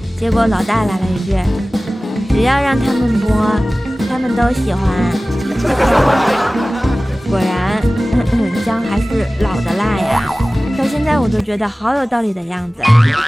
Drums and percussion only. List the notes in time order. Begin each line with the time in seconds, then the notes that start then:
0.03 closed hi-hat, tambourine
0.18 snare, closed hi-hat
0.31 kick, closed hi-hat, tambourine, muted conga
0.46 snare, closed hi-hat
0.59 snare, tambourine, high conga
0.88 closed hi-hat, tambourine
1.02 snare, closed hi-hat
1.16 closed hi-hat, tambourine, muted conga, low conga
1.30 kick, closed hi-hat
1.44 kick, snare, closed hi-hat, tambourine, muted conga
1.59 closed hi-hat
1.73 snare, tambourine, high conga
1.88 closed hi-hat, high conga
2.02 open hi-hat, tambourine
2.16 closed hi-hat, high conga
2.30 kick, closed hi-hat
2.44 snare, closed hi-hat
2.58 closed hi-hat, tambourine, muted conga
2.73 snare, closed hi-hat
2.85 snare, tambourine, high conga
3.01 closed hi-hat
3.15 closed hi-hat, tambourine, low conga
3.28 kick, snare, closed hi-hat
3.42 closed hi-hat, tambourine, muted conga
3.58 kick, closed hi-hat
3.70 kick, snare, closed hi-hat, tambourine, muted conga
3.86 closed hi-hat
3.99 snare, tambourine, high conga
4.13 closed hi-hat, high conga
4.29 open hi-hat, tambourine
4.42 kick, closed hi-hat
4.56 closed hi-hat, tambourine, muted conga
4.72 snare, closed hi-hat
4.85 kick, closed hi-hat, tambourine, muted conga
5.00 snare, closed hi-hat
5.11 snare, tambourine, high conga
5.28 closed hi-hat
5.41 closed hi-hat, tambourine
5.56 snare, closed hi-hat
5.70 closed hi-hat, tambourine, muted conga, low conga
5.84 kick
5.97 kick, closed hi-hat, tambourine, muted conga
6.13 closed hi-hat
6.27 snare, tambourine, high conga
6.41 closed hi-hat, high conga
6.55 open hi-hat, tambourine
6.70 closed hi-hat
6.84 kick, closed hi-hat, tambourine
6.98 snare, closed hi-hat
7.12 closed hi-hat, tambourine, muted conga
7.27 snare, closed hi-hat
7.40 snare, tambourine, high conga
7.56 closed hi-hat
7.69 closed hi-hat, tambourine, low conga
7.83 kick, snare, closed hi-hat
7.98 closed hi-hat, tambourine, muted conga
8.13 kick
8.25 kick, snare, closed hi-hat, tambourine, muted conga
8.42 closed hi-hat
8.55 snare, tambourine, high conga
8.69 closed hi-hat, high conga
8.84 open hi-hat, tambourine
8.97 kick, closed hi-hat
9.11 closed hi-hat, tambourine, muted conga
9.27 snare, closed hi-hat
9.40 kick, closed hi-hat, muted conga
9.55 snare, closed hi-hat
9.68 snare, tambourine, high conga
9.83 closed hi-hat
9.98 closed hi-hat, tambourine
10.12 snare, closed hi-hat
10.25 closed hi-hat, tambourine, muted conga, low conga
10.40 kick
10.52 kick, snare, closed hi-hat, tambourine, muted conga
10.69 closed hi-hat
10.81 snare, tambourine, high conga
10.96 closed hi-hat, high conga
11.11 open hi-hat, tambourine
11.25 closed hi-hat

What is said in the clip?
结果老大来了一句：“只要让他们播，他们都喜欢。”果然，姜还是老的辣呀！到现在我都觉得好有道理的样子。